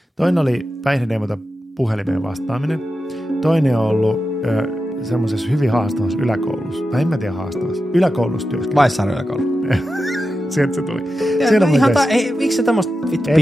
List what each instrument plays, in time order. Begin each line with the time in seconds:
0.24 kalimba F#3 C#4
2.06 ambient pad F#3 C#4 A4, kalimba F#3 C#4
2.68 kalimba F#4
3.29 kalimba C#4
3.90 kalimba F#3 A4, ambient pad A3 E4
4.51 kalimba C#4
5.11 kalimba E4
5.71 ambient pad F#3 G#4, kalimba F#3 B3
6.34 kalimba E4
6.94 kalimba B3
7.55 kalimba F#3 F#4, ambient pad B3 D#4 F#4
8.17 kalimba B3
8.77 kalimba F#4
9.38 kalimba F#3 C#4, ambient pad F#3 C#4 A4
9.99 kalimba F#4
10.60 kalimba C#4
11.19 kalimba F#3 A4, ambient pad A3 E4
11.82 kalimba C#4
12.42 kalimba E4
13.03 ambient pad F#3 G#4, kalimba F#3 B3